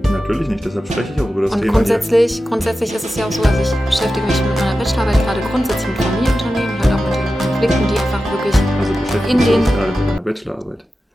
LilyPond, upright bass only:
\new Staff \with { instrumentName = "Upright bass" } { \clef bass \time 6/8 \key c \lydian \tempo 4. = 71 g,,4 g,8 d,8 r8 g,,8 | a,,4 a,8 e,8 r8 a,,8 | c,4 c,8 c,4 c,8 | a,,4 a,,8 a,,4 a,,8 |
c,4 c,8 c,4 d,8 | g,,4 g,,8 g,,4 g,,8 | }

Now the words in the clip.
Natürlich nicht, deshalb spreche ich auch über das und Thema. Grundsätzlich, hier. grundsätzlich ist es ja auch so, also ich beschäftige mich mit meiner Bachelorarbeit gerade grundsätzlich mit Familienunternehmen und halt auch mit den Konflikten, die einfach wirklich. Also beschäftigst du dich gerade mit deiner Bachelorarbeit.